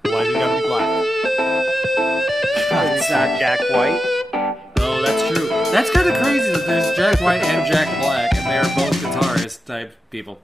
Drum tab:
HH |----------------|----------------|x-x-x-x-x-x-x-x-|x-x-x-x---------|
SD |----------------|----------------|----r-------r---|----o---o-ooo-oo|
BD |----------------|----------------|o-------o-------|o-------o-------|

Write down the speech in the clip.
Why has he got to be black? Because he's not Jack White. Oh, that's true. That's kind of crazy that there's Jack White and Jack Black, and they are both guitarist type people.